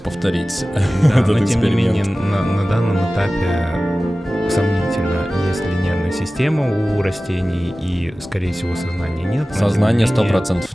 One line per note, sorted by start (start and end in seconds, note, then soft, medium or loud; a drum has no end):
0.05 0.49 F2 medium
0.05 2.11 F3 medium
0.05 2.11 A3 medium
0.05 0.17 C4 medium
0.05 0.80 A4 loud
0.05 2.11 A4 medium
0.05 2.11 F5 medium
0.05 0.85 A6 loud
0.05 concert bass drum medium
0.05 snare medium
0.05 crash medium
0.31 0.41 F3 medium
0.31 0.41 A3 medium
0.31 0.56 D4 medium
0.31 snare soft
0.57 1.02 C2 medium
0.57 1.12 C4 loud
0.57 concert bass drum medium
0.57 snare loud
0.84 0.94 F3 medium
0.84 0.94 A3 medium
0.84 1.11 F4 loud
0.84 1.10 F6 medium
0.97 snare medium
1.10 1.54 F2 medium
1.10 1.65 A3 medium
1.10 1.63 D4 loud
1.10 1.59 D6 loud
1.10 concert bass drum medium
1.10 snare medium
1.36 1.46 F3 medium
1.36 1.46 A3 medium
1.36 snare medium
1.62 2.02 C2 medium
1.62 1.89 A#3 loud
1.62 2.15 C#4 medium
1.62 2.12 C#6 medium
1.62 concert bass drum medium
1.89 1.99 F3 medium
1.89 2.01 A3 medium
1.89 1.99 A3 medium
1.89 snare medium
2.14 2.59 A#1 loud
2.14 4.21 F3 loud
2.14 4.25 A#3 loud
2.14 2.28 A#3 loud
2.14 2.90 D4 loud
2.14 4.21 A#4 loud
2.14 4.21 F5 loud
2.14 2.90 D6 loud
2.14 concert bass drum medium
2.14 snare medium
2.14 crash soft
2.42 2.51 F3 medium
2.42 2.54 A3 loud
2.42 2.51 A#3 medium
2.42 snare medium
2.67 3.11 F2 medium
2.67 3.22 A#3 loud
2.67 concert bass drum loud
2.67 snare loud
2.94 3.04 F3 medium
2.94 3.03 A#3 loud
2.94 3.20 F4 loud
2.94 3.00 F6 loud
3.07 snare medium
3.20 3.64 A#1 loud
3.20 3.46 D4 loud
3.20 3.95 A#4 loud
3.20 3.95 A#6 loud
3.20 concert bass drum medium
3.20 snare medium
3.46 3.56 F3 loud
3.46 3.56 A#3 loud
3.46 3.58 F4 loud
3.46 snare medium
3.72 4.16 F2 loud
3.72 3.97 D4 loud
3.72 concert bass drum medium
3.99 4.09 F3 loud
3.99 4.11 A#3 loud
3.99 4.09 A#3 medium
3.99 snare medium
4.25 4.69 A1 loud
4.25 5.26 F3 loud
4.25 5.26 A3 loud
4.25 4.38 C4 loud
4.25 5.00 A4 loud
4.25 5.30 A4 loud
4.25 5.26 F5 loud
4.25 5.06 A6 loud
4.25 concert bass drum medium
4.25 snare medium
4.25 crash soft
4.51 4.61 F3 loud
4.51 4.61 C4 loud
4.51 4.64 D4 loud
4.51 snare medium
4.78 5.21 A1 loud
4.78 5.27 C4 loud
4.78 concert bass drum loud
4.78 snare medium
5.04 5.13 F3 medium
5.04 5.13 C4 medium
5.04 5.28 F4 loud
5.04 5.32 F6 loud
5.17 snare medium
5.29 5.74 G1 loud
5.29 6.35 D3 loud
5.29 5.79 A#3 loud
5.29 6.31 A#3 medium
5.29 5.56 G4 loud
5.29 6.31 A#4 loud
5.29 6.35 D5 loud
5.29 5.58 G6 loud
5.29 concert bass drum loud
5.29 snare medium
5.56 5.66 D3 medium
5.56 5.66 G3 medium
5.56 5.66 A#3 medium
5.56 6.09 A4 loud
5.56 6.08 A6 loud
5.56 snare medium
5.82 6.26 D2 loud
5.82 5.95 C4 loud
5.82 concert bass drum medium
6.08 6.18 D3 medium
6.08 6.18 G3 medium
6.08 6.18 A#3 medium
6.08 6.33 D4 medium
6.08 6.20 A#4 loud
6.08 6.37 A#6 medium
6.08 snare medium
6.34 6.79 C2 medium
6.34 8.15 E3 medium
6.34 8.19 G3 medium
6.34 8.15 E4 loud
6.34 8.14 G4 loud
6.34 8.19 G4 medium
6.34 8.19 E5 medium
6.34 8.19 G6 medium
6.34 concert bass drum medium
6.34 snare medium
6.34 crash soft
6.61 6.71 E3 medium
6.61 6.71 G3 medium
6.61 6.71 C4 medium
6.61 snare medium
6.87 7.31 G1 medium
6.87 concert bass drum medium
6.87 snare loud
7.14 7.23 E3 medium
7.14 7.23 G3 medium
7.14 7.23 C4 medium
7.27 snare medium
7.40 7.84 C2 medium
7.40 concert bass drum medium
7.40 snare medium
7.67 7.76 E3 medium
7.67 7.76 G3 medium
7.67 7.76 C4 medium
7.92 8.32 G1 medium
7.92 concert bass drum medium
7.92 snare medium
8.19 8.28 E3 medium
8.19 8.28 G3 medium
8.19 8.28 C4 medium
8.45 8.89 F2 medium
8.45 8.94 C4 medium
8.45 10.51 A4 medium
8.45 9.20 C5 loud
8.45 10.51 F5 medium
8.45 9.20 C7 loud
8.45 concert bass drum medium
8.45 snare medium
8.45 crash medium
8.70 8.80 F3 medium
8.70 8.81 F3 medium
8.70 8.80 A3 medium
8.70 8.81 A3 medium
8.70 8.81 C4 medium
8.70 snare medium
8.97 9.41 C2 medium
8.97 9.09 A3 loud
8.97 concert bass drum medium
8.97 snare loud
9.22 9.32 F3 medium
9.22 9.33 F3 medium
9.22 9.32 A3 medium
9.22 9.33 A3 medium
9.22 9.33 C4 medium
9.22 9.36 C4 medium
9.22 9.48 A4 loud
9.22 9.30 A6 medium
9.37 snare medium
9.49 9.94 F2 loud
9.49 9.74 D4 medium
9.49 9.98 G4 medium
9.49 10.04 G6 medium
9.49 concert bass drum medium
9.49 snare medium
9.76 9.85 F3 medium
9.76 9.86 F3 medium
9.76 9.85 A3 medium
9.76 9.86 A3 medium
9.76 9.88 C4 medium
9.76 9.86 C4 medium
9.76 snare medium
10.02 10.46 C2 medium
10.02 10.51 D4 loud
10.02 10.51 F4 loud
10.02 10.54 F6 loud
10.02 concert bass drum medium
10.28 10.38 F3 medium
10.28 10.37 A3 medium
10.28 10.38 A3 medium
10.28 10.38 C4 medium
10.28 snare medium
10.54 10.66 A1 medium
10.54 10.66 C4 medium
10.54 10.66 F4 medium
10.54 10.66 C5 loud
10.54 10.66 F5 medium
10.54 10.66 C7 loud
10.54 concert bass drum medium
10.54 snare medium
10.54 crash soft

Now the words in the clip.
повторить Да, но тем не менее на, на данном этапе сомнительно, есть ли нервная система у растений, и, скорее всего, сознания нет. Сознания сто процентов